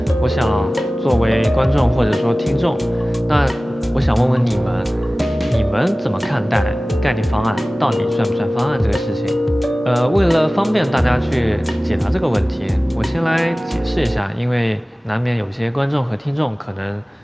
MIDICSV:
0, 0, Header, 1, 6, 480
1, 0, Start_track
1, 0, Tempo, 681818
1, 50, Time_signature, 4, 2, 24, 8
1, 9994, End_track
2, 0, Start_track
2, 0, Title_t, "Kalimba"
2, 0, Program_c, 0, 108
2, 68, Note_on_c, 0, 72, 95
2, 210, Note_off_c, 0, 72, 0
2, 217, Note_on_c, 0, 69, 93
2, 254, Note_off_c, 0, 69, 0
2, 304, Note_on_c, 0, 70, 85
2, 544, Note_off_c, 0, 70, 0
2, 546, Note_on_c, 0, 72, 100
2, 927, Note_on_c, 0, 74, 96
2, 936, Note_off_c, 0, 72, 0
2, 1009, Note_off_c, 0, 74, 0
2, 1021, Note_on_c, 0, 75, 123
2, 1504, Note_on_c, 0, 70, 82
2, 1510, Note_off_c, 0, 75, 0
2, 3389, Note_off_c, 0, 70, 0
2, 3660, Note_on_c, 0, 75, 97
2, 3879, Note_off_c, 0, 75, 0
2, 3899, Note_on_c, 0, 74, 94
2, 4617, Note_on_c, 0, 72, 88
2, 4636, Note_off_c, 0, 74, 0
2, 4837, Note_off_c, 0, 72, 0
2, 4855, Note_on_c, 0, 69, 97
2, 5572, Note_on_c, 0, 70, 90
2, 5594, Note_off_c, 0, 69, 0
2, 6291, Note_on_c, 0, 72, 85
2, 6312, Note_off_c, 0, 70, 0
2, 6534, Note_on_c, 0, 70, 78
2, 6537, Note_off_c, 0, 72, 0
2, 6779, Note_off_c, 0, 70, 0
2, 6784, Note_on_c, 0, 74, 92
2, 7469, Note_off_c, 0, 74, 0
2, 9994, End_track
3, 0, Start_track
3, 0, Title_t, "Vibraphone"
3, 0, Program_c, 1, 11
3, 0, Control_c, 1, 64, 127
3, 34, Note_on_c, 1, 58, 68
3, 47, Note_on_c, 1, 63, 64
3, 59, Note_on_c, 1, 65, 66
3, 60, Control_c, 1, 64, 0
3, 68, Note_on_c, 1, 66, 62
3, 78, Note_on_c, 1, 72, 77
3, 195, Control_c, 1, 64, 127
3, 645, Note_off_c, 1, 58, 0
3, 651, Note_off_c, 1, 63, 0
3, 658, Note_off_c, 1, 65, 0
3, 662, Note_off_c, 1, 66, 0
3, 667, Note_off_c, 1, 72, 0
3, 1232, Note_on_c, 1, 58, 75
3, 1242, Note_on_c, 1, 63, 72
3, 1251, Note_on_c, 1, 65, 74
3, 1265, Note_on_c, 1, 66, 65
3, 1275, Note_on_c, 1, 70, 66
3, 1318, Note_off_c, 1, 70, 0
3, 1321, Note_on_c, 1, 72, 85
3, 1687, Note_off_c, 1, 58, 0
3, 1691, Note_off_c, 1, 63, 0
3, 1696, Note_off_c, 1, 65, 0
3, 1703, Note_off_c, 1, 66, 0
3, 1731, Note_off_c, 1, 72, 0
3, 1955, Note_on_c, 1, 58, 72
3, 1966, Note_on_c, 1, 62, 64
3, 1978, Control_c, 1, 64, 0
3, 1978, Note_on_c, 1, 65, 63
3, 1987, Note_on_c, 1, 70, 70
3, 1999, Note_off_c, 1, 70, 0
3, 1999, Note_on_c, 1, 70, 64
3, 2041, Note_off_c, 1, 70, 0
3, 2045, Note_on_c, 1, 72, 75
3, 2116, Control_c, 1, 64, 127
3, 2566, Note_off_c, 1, 58, 0
3, 2571, Note_off_c, 1, 62, 0
3, 2577, Note_off_c, 1, 65, 0
3, 2611, Note_off_c, 1, 72, 0
3, 3149, Note_on_c, 1, 58, 85
3, 3162, Note_on_c, 1, 62, 84
3, 3173, Note_on_c, 1, 65, 77
3, 3184, Note_on_c, 1, 70, 81
3, 3194, Note_on_c, 1, 72, 100
3, 3381, Note_off_c, 1, 58, 0
3, 3389, Note_on_c, 1, 58, 99
3, 3396, Note_off_c, 1, 62, 0
3, 3404, Note_off_c, 1, 65, 0
3, 3405, Note_on_c, 1, 62, 87
3, 3413, Note_on_c, 1, 65, 81
3, 3417, Note_off_c, 1, 70, 0
3, 3419, Control_c, 1, 64, 0
3, 3422, Note_off_c, 1, 72, 0
3, 3423, Note_on_c, 1, 68, 83
3, 3435, Note_on_c, 1, 70, 78
3, 3478, Note_off_c, 1, 70, 0
3, 3483, Note_on_c, 1, 71, 107
3, 3541, Control_c, 1, 64, 127
3, 3805, Note_off_c, 1, 58, 0
3, 3813, Note_off_c, 1, 62, 0
3, 3817, Note_off_c, 1, 65, 0
3, 3822, Note_off_c, 1, 68, 0
3, 3852, Note_off_c, 1, 71, 0
3, 3869, Note_on_c, 1, 58, 65
3, 3881, Note_on_c, 1, 63, 57
3, 3891, Note_on_c, 1, 65, 57
3, 3898, Control_c, 1, 64, 0
3, 3902, Note_on_c, 1, 66, 60
3, 3913, Note_on_c, 1, 70, 58
3, 3957, Note_off_c, 1, 70, 0
3, 3960, Note_on_c, 1, 72, 68
3, 4041, Control_c, 1, 64, 127
3, 4482, Note_off_c, 1, 58, 0
3, 4489, Note_off_c, 1, 63, 0
3, 4493, Note_off_c, 1, 65, 0
3, 4499, Note_off_c, 1, 66, 0
3, 4528, Note_off_c, 1, 72, 0
3, 5304, Note_on_c, 1, 58, 72
3, 5317, Note_on_c, 1, 63, 65
3, 5328, Note_on_c, 1, 65, 65
3, 5341, Note_on_c, 1, 66, 64
3, 5352, Note_on_c, 1, 74, 80
3, 5619, Note_off_c, 1, 58, 0
3, 5625, Note_off_c, 1, 63, 0
3, 5631, Note_off_c, 1, 65, 0
3, 5637, Note_off_c, 1, 66, 0
3, 5642, Note_off_c, 1, 74, 0
3, 5797, Note_on_c, 1, 58, 68
3, 5808, Note_on_c, 1, 60, 48
3, 5817, Note_on_c, 1, 65, 57
3, 5818, Control_c, 1, 64, 0
3, 5829, Note_on_c, 1, 70, 62
3, 5844, Note_on_c, 1, 72, 68
3, 5853, Note_on_c, 1, 62, 65
3, 5865, Note_off_c, 1, 60, 0
3, 5950, Control_c, 1, 64, 127
3, 6407, Note_off_c, 1, 58, 0
3, 6417, Note_off_c, 1, 65, 0
3, 6422, Note_off_c, 1, 70, 0
3, 6430, Note_off_c, 1, 72, 0
3, 6434, Note_off_c, 1, 62, 0
3, 7230, Note_on_c, 1, 58, 73
3, 7240, Note_on_c, 1, 62, 71
3, 7257, Note_on_c, 1, 65, 65
3, 7260, Control_c, 1, 64, 0
3, 7267, Note_on_c, 1, 68, 68
3, 7276, Note_on_c, 1, 71, 78
3, 7362, Control_c, 1, 64, 127
3, 7541, Note_off_c, 1, 58, 0
3, 7547, Note_off_c, 1, 62, 0
3, 7555, Note_off_c, 1, 65, 0
3, 7560, Note_off_c, 1, 68, 0
3, 7565, Note_off_c, 1, 71, 0
3, 7717, Note_on_c, 1, 58, 85
3, 7725, Note_on_c, 1, 63, 76
3, 7739, Note_on_c, 1, 65, 77
3, 7740, Control_c, 1, 64, 0
3, 7746, Note_on_c, 1, 66, 75
3, 7760, Note_on_c, 1, 72, 89
3, 7848, Control_c, 1, 64, 127
3, 8326, Note_off_c, 1, 58, 0
3, 8331, Note_off_c, 1, 63, 0
3, 8337, Note_off_c, 1, 65, 0
3, 8341, Note_off_c, 1, 66, 0
3, 8348, Note_off_c, 1, 72, 0
3, 9325, Note_on_c, 1, 78, 67
3, 9331, Note_on_c, 1, 70, 49
3, 9410, Note_off_c, 1, 78, 0
3, 9413, Note_off_c, 1, 70, 0
3, 9417, Note_on_c, 1, 82, 71
3, 9553, Note_off_c, 1, 82, 0
3, 9567, Note_on_c, 1, 78, 64
3, 9574, Note_on_c, 1, 70, 53
3, 9634, Note_on_c, 1, 58, 78
3, 9643, Note_on_c, 1, 62, 71
3, 9657, Note_on_c, 1, 65, 79
3, 9658, Control_c, 1, 64, 0
3, 9669, Note_on_c, 1, 69, 67
3, 9680, Note_on_c, 1, 72, 83
3, 9781, Control_c, 1, 64, 127
3, 9790, Note_off_c, 1, 78, 0
3, 9793, Note_off_c, 1, 70, 0
3, 9994, Note_off_c, 1, 58, 0
3, 9994, Note_off_c, 1, 62, 0
3, 9994, Note_off_c, 1, 65, 0
3, 9994, Note_off_c, 1, 69, 0
3, 9994, Note_off_c, 1, 72, 0
3, 9994, End_track
4, 0, Start_track
4, 0, Title_t, "Analog synth pad"
4, 0, Program_c, 2, 89
4, 51, Note_on_c, 2, 54, 97
4, 53, Note_on_c, 2, 60, 80
4, 54, Note_on_c, 2, 51, 80
4, 1951, Note_off_c, 2, 54, 0
4, 1952, Note_off_c, 2, 60, 0
4, 1953, Note_off_c, 2, 51, 0
4, 1966, Note_on_c, 2, 50, 97
4, 1971, Note_on_c, 2, 58, 84
4, 3396, Note_off_c, 2, 58, 0
4, 3406, Note_on_c, 2, 56, 72
4, 3869, Note_off_c, 2, 50, 0
4, 3882, Note_on_c, 2, 54, 86
4, 3882, Note_on_c, 2, 60, 79
4, 3883, Note_off_c, 2, 56, 0
4, 3883, Note_on_c, 2, 51, 86
4, 3885, Note_on_c, 2, 46, 85
4, 5787, Note_off_c, 2, 51, 0
4, 5787, Note_off_c, 2, 54, 0
4, 5787, Note_off_c, 2, 60, 0
4, 5805, Note_on_c, 2, 62, 98
4, 5811, Note_on_c, 2, 58, 84
4, 7236, Note_off_c, 2, 58, 0
4, 7255, Note_on_c, 2, 56, 70
4, 7708, Note_off_c, 2, 62, 0
4, 7728, Note_off_c, 2, 56, 0
4, 7731, Note_on_c, 2, 60, 79
4, 7733, Note_on_c, 2, 54, 93
4, 7736, Note_on_c, 2, 51, 84
4, 9619, Note_off_c, 2, 46, 0
4, 9631, Note_off_c, 2, 60, 0
4, 9632, Note_off_c, 2, 54, 0
4, 9634, Note_off_c, 2, 51, 0
4, 9655, Note_on_c, 2, 69, 89
4, 9656, Note_on_c, 2, 62, 96
4, 9994, Note_off_c, 2, 62, 0
4, 9994, Note_off_c, 2, 69, 0
4, 9994, End_track
5, 0, Start_track
5, 0, Title_t, "Analog synth bass"
5, 0, Program_c, 3, 38
5, 52, Note_on_c, 3, 39, 115
5, 455, Note_off_c, 3, 39, 0
5, 777, Note_on_c, 3, 36, 99
5, 976, Note_off_c, 3, 36, 0
5, 1255, Note_on_c, 3, 34, 94
5, 1455, Note_off_c, 3, 34, 0
5, 1734, Note_on_c, 3, 36, 96
5, 1856, Note_off_c, 3, 36, 0
5, 1976, Note_on_c, 3, 34, 107
5, 2377, Note_off_c, 3, 34, 0
5, 2693, Note_on_c, 3, 34, 88
5, 2894, Note_off_c, 3, 34, 0
5, 2935, Note_on_c, 3, 46, 95
5, 3135, Note_off_c, 3, 46, 0
5, 3177, Note_on_c, 3, 34, 96
5, 3376, Note_off_c, 3, 34, 0
5, 3412, Note_on_c, 3, 34, 122
5, 3613, Note_off_c, 3, 34, 0
5, 3654, Note_on_c, 3, 38, 104
5, 3854, Note_off_c, 3, 38, 0
5, 7732, Note_on_c, 3, 39, 102
5, 8569, Note_off_c, 3, 39, 0
5, 8843, Note_on_c, 3, 36, 49
5, 8878, Note_off_c, 3, 36, 0
5, 8934, Note_on_c, 3, 36, 89
5, 9258, Note_off_c, 3, 36, 0
5, 9656, Note_on_c, 3, 34, 113
5, 9994, Note_off_c, 3, 34, 0
5, 9994, End_track
6, 0, Start_track
6, 0, Title_t, "Drums"
6, 47, Note_on_c, 9, 36, 99
6, 47, Note_on_c, 9, 42, 66
6, 48, Note_on_c, 9, 82, 64
6, 117, Note_off_c, 9, 42, 0
6, 118, Note_off_c, 9, 36, 0
6, 118, Note_off_c, 9, 82, 0
6, 290, Note_on_c, 9, 42, 61
6, 291, Note_on_c, 9, 76, 62
6, 291, Note_on_c, 9, 82, 48
6, 360, Note_off_c, 9, 42, 0
6, 361, Note_off_c, 9, 76, 0
6, 361, Note_off_c, 9, 82, 0
6, 520, Note_on_c, 9, 82, 68
6, 526, Note_on_c, 9, 42, 87
6, 545, Note_on_c, 9, 37, 113
6, 590, Note_off_c, 9, 82, 0
6, 597, Note_off_c, 9, 42, 0
6, 615, Note_off_c, 9, 37, 0
6, 762, Note_on_c, 9, 82, 50
6, 774, Note_on_c, 9, 36, 89
6, 779, Note_on_c, 9, 42, 71
6, 833, Note_off_c, 9, 82, 0
6, 845, Note_off_c, 9, 36, 0
6, 849, Note_off_c, 9, 42, 0
6, 1011, Note_on_c, 9, 82, 70
6, 1014, Note_on_c, 9, 42, 70
6, 1025, Note_on_c, 9, 36, 83
6, 1081, Note_off_c, 9, 82, 0
6, 1085, Note_off_c, 9, 42, 0
6, 1096, Note_off_c, 9, 36, 0
6, 1157, Note_on_c, 9, 36, 88
6, 1160, Note_on_c, 9, 76, 73
6, 1227, Note_off_c, 9, 36, 0
6, 1230, Note_off_c, 9, 76, 0
6, 1252, Note_on_c, 9, 42, 62
6, 1253, Note_on_c, 9, 36, 86
6, 1255, Note_on_c, 9, 82, 50
6, 1323, Note_off_c, 9, 42, 0
6, 1324, Note_off_c, 9, 36, 0
6, 1326, Note_off_c, 9, 82, 0
6, 1495, Note_on_c, 9, 82, 68
6, 1499, Note_on_c, 9, 37, 106
6, 1502, Note_on_c, 9, 42, 79
6, 1565, Note_off_c, 9, 82, 0
6, 1569, Note_off_c, 9, 37, 0
6, 1573, Note_off_c, 9, 42, 0
6, 1733, Note_on_c, 9, 42, 62
6, 1734, Note_on_c, 9, 82, 46
6, 1804, Note_off_c, 9, 42, 0
6, 1805, Note_off_c, 9, 82, 0
6, 1964, Note_on_c, 9, 82, 68
6, 1969, Note_on_c, 9, 42, 67
6, 2035, Note_off_c, 9, 82, 0
6, 2039, Note_off_c, 9, 42, 0
6, 2116, Note_on_c, 9, 76, 59
6, 2186, Note_off_c, 9, 76, 0
6, 2213, Note_on_c, 9, 42, 60
6, 2214, Note_on_c, 9, 76, 62
6, 2214, Note_on_c, 9, 82, 45
6, 2283, Note_off_c, 9, 42, 0
6, 2284, Note_off_c, 9, 76, 0
6, 2284, Note_off_c, 9, 82, 0
6, 2354, Note_on_c, 9, 36, 84
6, 2424, Note_off_c, 9, 36, 0
6, 2442, Note_on_c, 9, 82, 72
6, 2446, Note_on_c, 9, 42, 83
6, 2464, Note_on_c, 9, 37, 102
6, 2512, Note_off_c, 9, 82, 0
6, 2516, Note_off_c, 9, 42, 0
6, 2535, Note_off_c, 9, 37, 0
6, 2684, Note_on_c, 9, 82, 47
6, 2698, Note_on_c, 9, 42, 63
6, 2754, Note_off_c, 9, 82, 0
6, 2769, Note_off_c, 9, 42, 0
6, 2829, Note_on_c, 9, 36, 86
6, 2899, Note_off_c, 9, 36, 0
6, 2928, Note_on_c, 9, 82, 71
6, 2929, Note_on_c, 9, 42, 70
6, 2998, Note_off_c, 9, 82, 0
6, 3000, Note_off_c, 9, 42, 0
6, 3075, Note_on_c, 9, 76, 86
6, 3145, Note_off_c, 9, 76, 0
6, 3170, Note_on_c, 9, 82, 55
6, 3171, Note_on_c, 9, 42, 72
6, 3241, Note_off_c, 9, 42, 0
6, 3241, Note_off_c, 9, 82, 0
6, 3413, Note_on_c, 9, 82, 66
6, 3420, Note_on_c, 9, 42, 74
6, 3483, Note_off_c, 9, 82, 0
6, 3491, Note_off_c, 9, 42, 0
6, 3541, Note_on_c, 9, 76, 54
6, 3612, Note_off_c, 9, 76, 0
6, 3653, Note_on_c, 9, 82, 44
6, 3656, Note_on_c, 9, 42, 65
6, 3663, Note_on_c, 9, 38, 98
6, 3724, Note_off_c, 9, 82, 0
6, 3726, Note_off_c, 9, 42, 0
6, 3734, Note_off_c, 9, 38, 0
6, 3806, Note_on_c, 9, 38, 96
6, 3876, Note_off_c, 9, 38, 0
6, 3882, Note_on_c, 9, 82, 61
6, 3884, Note_on_c, 9, 42, 71
6, 3886, Note_on_c, 9, 36, 93
6, 3952, Note_off_c, 9, 82, 0
6, 3954, Note_off_c, 9, 42, 0
6, 3956, Note_off_c, 9, 36, 0
6, 4130, Note_on_c, 9, 82, 47
6, 4132, Note_on_c, 9, 42, 54
6, 4201, Note_off_c, 9, 82, 0
6, 4202, Note_off_c, 9, 42, 0
6, 4357, Note_on_c, 9, 82, 66
6, 4367, Note_on_c, 9, 42, 77
6, 4386, Note_on_c, 9, 37, 105
6, 4427, Note_off_c, 9, 82, 0
6, 4438, Note_off_c, 9, 42, 0
6, 4456, Note_off_c, 9, 37, 0
6, 4601, Note_on_c, 9, 82, 44
6, 4614, Note_on_c, 9, 36, 88
6, 4620, Note_on_c, 9, 42, 64
6, 4671, Note_off_c, 9, 82, 0
6, 4685, Note_off_c, 9, 36, 0
6, 4690, Note_off_c, 9, 42, 0
6, 4854, Note_on_c, 9, 82, 73
6, 4857, Note_on_c, 9, 42, 65
6, 4865, Note_on_c, 9, 36, 87
6, 4924, Note_off_c, 9, 82, 0
6, 4928, Note_off_c, 9, 42, 0
6, 4936, Note_off_c, 9, 36, 0
6, 5093, Note_on_c, 9, 36, 75
6, 5094, Note_on_c, 9, 42, 68
6, 5094, Note_on_c, 9, 82, 49
6, 5163, Note_off_c, 9, 36, 0
6, 5164, Note_off_c, 9, 42, 0
6, 5164, Note_off_c, 9, 82, 0
6, 5243, Note_on_c, 9, 42, 31
6, 5313, Note_off_c, 9, 42, 0
6, 5334, Note_on_c, 9, 37, 104
6, 5337, Note_on_c, 9, 42, 82
6, 5339, Note_on_c, 9, 82, 66
6, 5404, Note_off_c, 9, 37, 0
6, 5408, Note_off_c, 9, 42, 0
6, 5409, Note_off_c, 9, 82, 0
6, 5574, Note_on_c, 9, 82, 44
6, 5577, Note_on_c, 9, 42, 58
6, 5645, Note_off_c, 9, 82, 0
6, 5647, Note_off_c, 9, 42, 0
6, 5713, Note_on_c, 9, 42, 32
6, 5783, Note_off_c, 9, 42, 0
6, 5806, Note_on_c, 9, 42, 66
6, 5807, Note_on_c, 9, 82, 59
6, 5876, Note_off_c, 9, 42, 0
6, 5877, Note_off_c, 9, 82, 0
6, 6048, Note_on_c, 9, 42, 59
6, 6049, Note_on_c, 9, 82, 46
6, 6118, Note_off_c, 9, 42, 0
6, 6119, Note_off_c, 9, 82, 0
6, 6195, Note_on_c, 9, 36, 80
6, 6265, Note_off_c, 9, 36, 0
6, 6285, Note_on_c, 9, 42, 89
6, 6285, Note_on_c, 9, 82, 75
6, 6303, Note_on_c, 9, 37, 106
6, 6355, Note_off_c, 9, 42, 0
6, 6355, Note_off_c, 9, 82, 0
6, 6373, Note_off_c, 9, 37, 0
6, 6524, Note_on_c, 9, 82, 46
6, 6533, Note_on_c, 9, 42, 63
6, 6594, Note_off_c, 9, 82, 0
6, 6604, Note_off_c, 9, 42, 0
6, 6671, Note_on_c, 9, 36, 74
6, 6741, Note_off_c, 9, 36, 0
6, 6770, Note_on_c, 9, 42, 62
6, 6771, Note_on_c, 9, 82, 64
6, 6840, Note_off_c, 9, 42, 0
6, 6841, Note_off_c, 9, 82, 0
6, 7006, Note_on_c, 9, 82, 49
6, 7011, Note_on_c, 9, 42, 68
6, 7077, Note_off_c, 9, 82, 0
6, 7082, Note_off_c, 9, 42, 0
6, 7149, Note_on_c, 9, 36, 77
6, 7159, Note_on_c, 9, 42, 29
6, 7219, Note_off_c, 9, 36, 0
6, 7230, Note_off_c, 9, 42, 0
6, 7254, Note_on_c, 9, 82, 70
6, 7255, Note_on_c, 9, 37, 107
6, 7258, Note_on_c, 9, 42, 82
6, 7324, Note_off_c, 9, 82, 0
6, 7325, Note_off_c, 9, 37, 0
6, 7328, Note_off_c, 9, 42, 0
6, 7491, Note_on_c, 9, 82, 47
6, 7496, Note_on_c, 9, 42, 64
6, 7561, Note_off_c, 9, 82, 0
6, 7566, Note_off_c, 9, 42, 0
6, 7634, Note_on_c, 9, 42, 36
6, 7704, Note_off_c, 9, 42, 0
6, 7723, Note_on_c, 9, 82, 59
6, 7726, Note_on_c, 9, 36, 106
6, 7726, Note_on_c, 9, 42, 67
6, 7793, Note_off_c, 9, 82, 0
6, 7797, Note_off_c, 9, 36, 0
6, 7797, Note_off_c, 9, 42, 0
6, 7966, Note_on_c, 9, 82, 42
6, 7971, Note_on_c, 9, 42, 55
6, 8036, Note_off_c, 9, 82, 0
6, 8041, Note_off_c, 9, 42, 0
6, 8195, Note_on_c, 9, 82, 68
6, 8209, Note_on_c, 9, 42, 85
6, 8227, Note_on_c, 9, 37, 109
6, 8265, Note_off_c, 9, 82, 0
6, 8279, Note_off_c, 9, 42, 0
6, 8298, Note_off_c, 9, 37, 0
6, 8443, Note_on_c, 9, 82, 52
6, 8454, Note_on_c, 9, 36, 90
6, 8457, Note_on_c, 9, 42, 67
6, 8513, Note_off_c, 9, 82, 0
6, 8525, Note_off_c, 9, 36, 0
6, 8527, Note_off_c, 9, 42, 0
6, 8689, Note_on_c, 9, 82, 70
6, 8692, Note_on_c, 9, 42, 68
6, 8704, Note_on_c, 9, 36, 84
6, 8760, Note_off_c, 9, 82, 0
6, 8762, Note_off_c, 9, 42, 0
6, 8775, Note_off_c, 9, 36, 0
6, 8932, Note_on_c, 9, 82, 50
6, 8933, Note_on_c, 9, 36, 83
6, 8933, Note_on_c, 9, 42, 63
6, 9002, Note_off_c, 9, 82, 0
6, 9004, Note_off_c, 9, 36, 0
6, 9004, Note_off_c, 9, 42, 0
6, 9083, Note_on_c, 9, 42, 32
6, 9154, Note_off_c, 9, 42, 0
6, 9175, Note_on_c, 9, 82, 69
6, 9179, Note_on_c, 9, 37, 108
6, 9182, Note_on_c, 9, 42, 78
6, 9246, Note_off_c, 9, 82, 0
6, 9249, Note_off_c, 9, 37, 0
6, 9253, Note_off_c, 9, 42, 0
6, 9416, Note_on_c, 9, 82, 47
6, 9418, Note_on_c, 9, 42, 65
6, 9486, Note_off_c, 9, 82, 0
6, 9488, Note_off_c, 9, 42, 0
6, 9555, Note_on_c, 9, 42, 35
6, 9625, Note_off_c, 9, 42, 0
6, 9649, Note_on_c, 9, 82, 64
6, 9652, Note_on_c, 9, 42, 66
6, 9719, Note_off_c, 9, 82, 0
6, 9722, Note_off_c, 9, 42, 0
6, 9890, Note_on_c, 9, 82, 43
6, 9893, Note_on_c, 9, 42, 58
6, 9960, Note_off_c, 9, 82, 0
6, 9964, Note_off_c, 9, 42, 0
6, 9994, End_track
0, 0, End_of_file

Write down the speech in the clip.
我想作为观众或者说听众，那我想问问你们，你们怎么看待概念方案到底算不算方案这个事情？呃，为了方便大家去解答这个问题，我先来解释一下，因为难免有些观众和听众可能